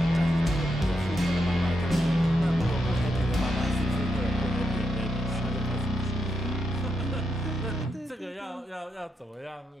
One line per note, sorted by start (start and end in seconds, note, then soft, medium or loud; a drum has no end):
0.00 0.43 E1 loud
0.00 0.47 E2 loud
0.00 3.31 B3 medium
0.00 3.30 D4 medium
0.00 3.30 F#4 medium
0.47 0.80 D1 loud
0.47 0.82 D2 loud
0.47 kick loud
0.47 crash medium
0.82 1.15 F#1 loud
0.82 1.17 F#2 loud
0.82 kick loud
1.16 1.84 F1 loud
1.16 1.88 F2 loud
1.16 crash medium
1.88 2.57 E1 loud
1.88 2.60 E2 loud
1.88 snare medium
2.24 high tom medium
2.42 high tom medium
2.60 3.30 B0 loud
2.60 3.32 B1 loud
2.60 mid tom loud
2.97 floor tom loud
3.15 floor tom loud
3.34 7.76 B0 loud
3.34 7.80 B1 loud
3.34 7.81 F#2 loud
3.34 7.82 B2 loud
3.34 7.06 B3 medium
3.34 7.06 F#4 medium
3.34 7.06 C#5 loud
3.34 kick loud
3.34 crash medium